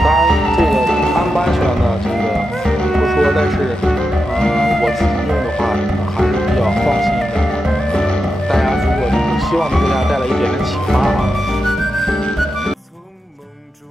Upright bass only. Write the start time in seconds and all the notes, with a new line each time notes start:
0.00 D2
0.30 A#1
0.59 D2
1.17 A1
1.47 F#2
1.77 G2
2.06 A#2
2.35 A#2
2.65 D2
2.95 D2
3.23 F#2
3.54 F#2
3.83 A1
4.13 A#1
4.41 D2
4.71 D2
5.01 F2
5.30 D2
5.59 F#2
5.89 F#2
6.19 A1
6.48 G1
6.77 A#1
7.06 A#1
7.36 D2
7.65 D2
7.94 F#2
8.24 F#2
8.54 A1
8.84 A#1
9.12 D2
9.42 D2
9.72 F2
10.02 D2
10.30 F#2
10.60 F#2
10.89 C2
11.04 A1
11.18 G1
11.48 A#1
11.78 A#1
12.07 D2
12.37 D2
12.66 F#2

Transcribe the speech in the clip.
当然，这个安不安全呢，这个不说，但是，呃，我自己用的话，呃还是比较放心的。呃，大家如果就是说希望能给大家带来一点点启发啊。